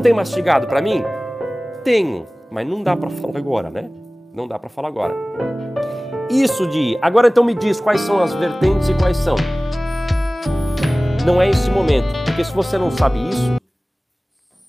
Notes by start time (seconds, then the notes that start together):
Already playing: A2 B4
0.00 G3 C4
0.33 D5
0.55 D5
0.69 E5
0.91 C5
1.05 C5
1.41 B4
2.86 E3 G3 D4
5.03 A4
5.34 A#4
5.39 C3 A3 E4 B4
5.76 D5
6.12 A4
6.49 C5
7.56 A4
7.93 F3 G#3 A#3 D#4 G#4
8.29 C4 A#4
8.61 E1 E3 G3 D4, kick, closed hi-hat
8.66 D4 F#4
8.99 D4, kick, shaker
9.37 finger snap, snare, closed hi-hat
9.72 E4, shaker
10.08 kick, closed hi-hat
10.42 F#1 E3 D4, shaker
10.47 G3 D4 G4
10.77 D3 G#3 C4, closed hi-hat
10.82 E1 G#3 E4, finger snap, snare
11.19 B3, closed hi-hat, shaker
11.52 A1 C3 A3 B3, kick, closed hi-hat
11.56 G4
11.88 D4, kick, shaker
12.14 D4
12.26 E4, finger snap, snare, closed hi-hat
12.50 C4
12.61 C4, shaker
12.83 C3 A3 B3
12.88 G4
12.98 B3, kick, closed hi-hat
13.31 B1 B2 A3 B3, shaker
13.37 F#4
13.43 G4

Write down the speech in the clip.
tem mastigado para mim? Tenho, mas não dá para falar agora, né? Não dá para falar agora. Isso de. Agora então me diz quais são as vertentes e quais são. Não é esse momento, porque se você não sabe isso,